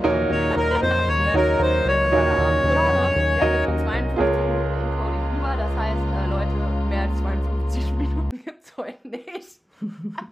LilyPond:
<<
  \new Staff \with { instrumentName = "Accordion" } { \time 4/4 \key des \major \tempo 4 = 115 r8 des''8 bes'8 c''8 des''8 bes'8 c''8 des''8~ | des''2. r4 | r1 | r1 | }
  \new Staff \with { instrumentName = "Grand piano" } { \time 4/4 \key des \major <ees' ges' bes' des''>2 r8 <ees' ges' bes' des''>4. | <ees' ges' bes' des''>2 r8 <ees' ges' bes' ees''>4. | <f' aes' bes' des''>1~ | <f' aes' bes' des''>1 | }
  \new Staff \with { instrumentName = "Grand piano" } { \clef bass \time 4/4 \key des \major bes,4. r2 r8 | bes,4. r2 r8 | des,1~ | des,1 | }
  \new Staff \with { instrumentName = "String section" } { \time 4/4 \key des \major << { ees'1 | des'1 | <des aes bes f'>1~ | <des aes bes f'>1 | } \\ { <des ges bes>1~ | <des ges bes>1 | r1 | r1 | } >> }
  \new Staff \with { instrumentName = "Analog synth bass" } { \clef bass \time 4/4 \key des \major ees,8 ees,8 ees,8 f,8 ees,8 ees,8 ees,8 des,8 | ees,8 ees,8 ees,8 f,8 ees,8 ees,8 ees,8 c,8 | des,1~ | des,1 | }
>>